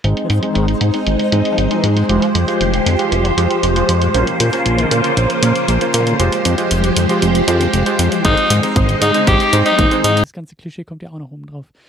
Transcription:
0.04 analog synth bass G#1, electric grand piano G#3 C4 D#4 C5, string machine G#3 D#4 C5, closed hi-hat
0.17 closed hi-hat
0.30 analog synth bass G#2, closed hi-hat
0.43 electric grand piano G#3 C4 D#4 C5, closed hi-hat
0.55 analog synth bass G#1, closed hi-hat
0.68 closed hi-hat
0.81 analog synth bass G#2, closed hi-hat
0.94 electric grand piano G#3 C4 D#4 C5, closed hi-hat
1.07 analog synth bass G#1, closed hi-hat
1.19 closed hi-hat
1.32 analog synth bass G#2, electric grand piano G#3 C4 D#4 C5, closed hi-hat
1.45 closed hi-hat
1.58 analog synth bass G#1, closed hi-hat
1.71 electric grand piano G#3 C4 D#4 C5, closed hi-hat
1.84 analog synth bass G#2, closed hi-hat
1.97 closed hi-hat
2.09 analog synth bass F1, string machine F3 G4, electric grand piano G#3 F4 G4 C5, closed hi-hat
2.22 closed hi-hat
2.35 analog synth bass F2, closed hi-hat
2.48 electric grand piano G#3 F4 G4 C5, closed hi-hat
2.61 analog synth bass F1, closed hi-hat
2.74 closed hi-hat
2.86 analog synth bass F2, closed hi-hat
2.99 electric grand piano G#3 F4 G4 C5, closed hi-hat
3.12 analog synth bass F1, closed hi-hat
3.25 closed hi-hat
3.37 analog synth bass F2, electric grand piano G#3 F4 G4 C5, closed hi-hat
3.51 closed hi-hat
3.63 analog synth bass F1, closed hi-hat
3.76 electric grand piano G#3 F4 G4 C5, closed hi-hat
3.89 analog synth bass F2, closed hi-hat
4.02 closed hi-hat
4.14 analog synth bass A#1, string machine C#3 A#3 F4, electric grand piano A#3 C#4 F4 C5, closed hi-hat
4.27 closed hi-hat
4.40 analog synth bass A#2, closed hi-hat
4.53 electric grand piano A#3 C#4 F4 C5, closed hi-hat
4.66 analog synth bass A#1, closed hi-hat
4.78 closed hi-hat
4.91 analog synth bass A#2, closed hi-hat
5.04 electric grand piano A#3 C#4 F4 C5, closed hi-hat
5.17 analog synth bass A#1, closed hi-hat
5.30 closed hi-hat
5.43 analog synth bass A#2, electric grand piano A#3 C#4 F4 C5, closed hi-hat
5.55 closed hi-hat
5.68 analog synth bass A#1, closed hi-hat
5.81 electric grand piano A#3 C#4 F4 C5, closed hi-hat
5.94 analog synth bass A#2, closed hi-hat
6.07 closed hi-hat
6.20 analog synth bass F1, string machine F3 G#3 G4, electric grand piano G#3 F4 G4 C5, closed hi-hat
6.32 closed hi-hat
6.45 analog synth bass F2, closed hi-hat
6.58 electric grand piano G#3 F4 G4 C5, closed hi-hat
6.71 analog synth bass F1, closed hi-hat
6.84 closed hi-hat
6.96 analog synth bass F2, closed hi-hat
7.09 electric grand piano G#3 F4 G4 C5, closed hi-hat
7.22 analog synth bass F1, closed hi-hat
7.35 closed hi-hat
7.48 analog synth bass F2, electric grand piano G#3 F4 G4 C5, closed hi-hat
7.61 closed hi-hat
7.73 analog synth bass F1, closed hi-hat
7.86 electric grand piano G#3 F4 G4 C5, closed hi-hat
7.99 analog synth bass F2, closed hi-hat
8.12 closed hi-hat
8.25 analog synth bass G#1, electric grand piano G#3 C4 D#4 C5, string machine G#3 D#4, alto saxophone D#4, kick, closed hi-hat
8.37 closed hi-hat
8.50 analog synth bass G#2, closed hi-hat
8.63 electric grand piano G#3 C4 D#4 C5, closed hi-hat
8.76 analog synth bass G#1, kick, closed hi-hat
8.89 closed hi-hat
9.02 analog synth bass G#2, alto saxophone D#4, closed hi-hat
9.14 electric grand piano G#3 C4 D#4 C5, closed hi-hat
9.27 analog synth bass G#1, alto saxophone G4, kick, closed hi-hat
9.40 closed hi-hat
9.53 analog synth bass G#2, electric grand piano G#3 C4 D#4 C5, closed hi-hat
9.66 alto saxophone D#4, closed hi-hat
9.79 analog synth bass G#1, kick, closed hi-hat
9.91 electric grand piano G#3 C4 D#4 C5, closed hi-hat
10.04 analog synth bass G#2, alto saxophone D#4, closed hi-hat
10.17 closed hi-hat

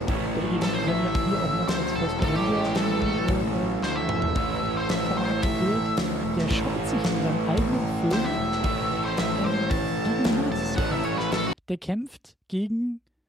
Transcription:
Already playing: overdriven electric guitar A3
0.07 picked electric bass A1, overdriven electric guitar A2 E3 A3, kick, open hi-hat
0.35 picked electric bass A1
0.61 picked electric bass A1, lead electric guitar A4, snare, open hi-hat
0.74 lead electric guitar C5
0.88 picked electric bass A1, lead electric guitar E5
1.15 picked electric bass A1, kick, open hi-hat
1.68 picked electric bass D2, lead electric guitar C5, snare, open hi-hat
1.96 picked electric bass E1, lead electric guitar A4
2.20 picked electric bass A1, overdriven electric guitar A2 E3, lead electric guitar A4, kick, open hi-hat
2.24 overdriven electric guitar A3
2.35 lead electric guitar G4
2.49 picked electric bass A1
2.63 snare
2.75 picked electric bass A1, lead electric guitar A4, snare, open hi-hat
3.02 picked electric bass A1, kick
3.28 picked electric bass A1, kick, open hi-hat
3.83 picked electric bass D2, lead electric guitar C5, snare
3.96 lead electric guitar E5
4.09 picked electric bass E1, mid tom
4.22 floor tom
4.35 picked electric bass A1, overdriven electric guitar A2 E3 A3, kick, open hi-hat
4.63 picked electric bass A1
4.77 lead electric guitar C5
4.89 picked electric bass A1, lead electric guitar E5, snare, open hi-hat
5.17 picked electric bass A1, lead electric guitar C5
5.42 picked electric bass A1, lead electric guitar E5, kick, open hi-hat
5.97 picked electric bass D2, snare, open hi-hat
6.24 picked electric bass E1
6.38 snare
6.49 picked electric bass A1, overdriven electric guitar A2 E3 A3, kick, open hi-hat
6.78 picked electric bass A1
7.04 picked electric bass A1, snare, open hi-hat
7.31 picked electric bass A1
7.57 picked electric bass A1, kick, open hi-hat
8.10 picked electric bass D2, lead electric guitar C5, snare, open hi-hat
8.25 lead electric guitar E5
8.38 picked electric bass E1
8.52 snare
8.64 picked electric bass A1, overdriven electric guitar A2 E3 A3, kick, open hi-hat
8.92 picked electric bass A1
9.05 lead electric guitar C5
9.17 picked electric bass A1, lead electric guitar E5, snare, open hi-hat
9.44 picked electric bass A1, lead electric guitar C5
9.70 picked electric bass A1, lead electric guitar A5, kick, open hi-hat
10.24 picked electric bass D2, snare, open hi-hat
10.52 picked electric bass E1, lead electric guitar A5
10.76 picked electric bass A1, overdriven electric guitar A2 E3, lead electric guitar F#5, kick, open hi-hat
10.80 overdriven electric guitar A3
10.91 lead electric guitar E5
11.05 picked electric bass A1, lead electric guitar C#5
11.18 lead electric guitar B4, snare
11.31 picked electric bass A1, lead electric guitar A4, snare, open hi-hat
11.47 lead electric guitar F#4

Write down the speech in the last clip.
der eben dann ja hier auch noch als First Avenger irgendwie äh, äh, ähm, vermarktet wird, der scheut sich in seinem eigenen Film ähm, gegen die Nazis zu kämpfen. Der kämpft gegen